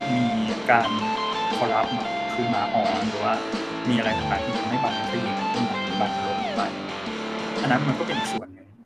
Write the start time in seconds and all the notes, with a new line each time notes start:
Already playing: C2 D2 A2 D3 C4 D4 F4 C5 F5
0.30 kick, open hi-hat
0.40 C2
0.48 snare, open hi-hat
0.80 A2 D3, open hi-hat
0.84 D2 C6
0.98 D1 D2 A2 D3 A5, kick, open hi-hat
1.18 C6
1.32 A1 A5, open hi-hat
1.50 G5, snare, open hi-hat
1.67 D1 F5
1.83 D2 G5, kick, open hi-hat
2.00 C2, kick, open hi-hat
2.05 F5
2.33 kick, open hi-hat
2.43 C2
2.52 snare
2.84 A2 D3, snare
2.88 D2
2.93 snare
2.99 A1 A2 D4 G#4 A#4 B4, kick, open hi-hat, splash
3.04 E3 A3
3.20 C#4 G4 A4 A#4
3.33 E1, open hi-hat
3.52 snare, open hi-hat
3.70 A1
3.85 A2, kick, open hi-hat
4.03 G1 A5, kick, open hi-hat
4.22 G5
4.35 C#5, kick, open hi-hat
4.45 G1
4.53 G5, snare, open hi-hat
4.73 A5
4.85 E3 A3, open hi-hat
4.90 A2 G5
5.03 G1 G2 D3 F4 G4 A4 A#4, kick, open hi-hat
5.07 G3 C5
5.26 G5
5.37 D2, open hi-hat
5.42 A5
5.54 G5, snare, open hi-hat
5.72 G1 C5
5.86 G2, kick, open hi-hat
5.90 G5
6.05 F1 G5, kick, open hi-hat
6.38 kick, open hi-hat
6.48 F1
6.56 snare, open hi-hat
6.89 G2 D3 G3, open hi-hat
7.05 D1 D2 A2 D3 E4 F4 C5 D5, kick, open hi-hat
7.38 A1, open hi-hat
7.55 snare, open hi-hat
7.74 D1
7.89 D2, kick, open hi-hat
8.07 C2 A5, kick, open hi-hat
8.27 G5